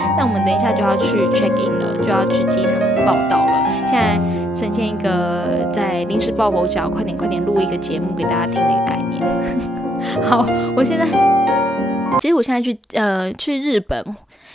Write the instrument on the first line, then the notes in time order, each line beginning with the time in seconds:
grand piano
0.00 G2 G5 A#5
0.18 G#5
0.36 G3 G5
0.51 D#5
0.69 A#3 C#5
0.85 C5
1.01 A#2 C#4 A#4
1.18 C5
1.33 G#3 C#5
1.50 C5
1.65 F3 A#4
1.82 G#4
1.99 A#2 C#4 A#4
2.14 C5
2.30 A#3 C#5
2.48 D#5
2.64 G3 C#5
2.81 D#5
2.96 C3 G4 E5
3.13 F5
3.30 E4 G5
3.48 A#5
3.65 G3 G#5
3.83 G5
3.99 F2 G#4 F5
4.34 F3
4.69 G#3
5.05 F3
5.42 C4 D#5
5.59 F5
5.78 F3 G#5
6.12 C#2 C#4 F4 G#4 C#5
6.50 D#4 G#4 D#5
6.84 F3 G#3 C#4
7.19 F3 G#3 C#4 F4 F5
7.56 G#4 F5 G#5
7.87 F3 G#3 C#4
8.21 A#2 A#4 C#5 F5 A#5
8.56 G4 C#5 G5
8.86 F3 A#3 C#4
9.18 F3 A#3 C#4 F4 C#5 F5
9.83 F3 A#3 C#4
10.15 A#2 D#4 G4 A#4 D#5
10.47 F4 A#4 F5
10.79 G3 A#3 C#4
11.11 G3 A#3 C#4 G4 G5
11.47 A#4 C#5 A#5
11.77 G3 A#3 C#4
12.06 C#6
12.12 C3 C5 F5 G#5 C6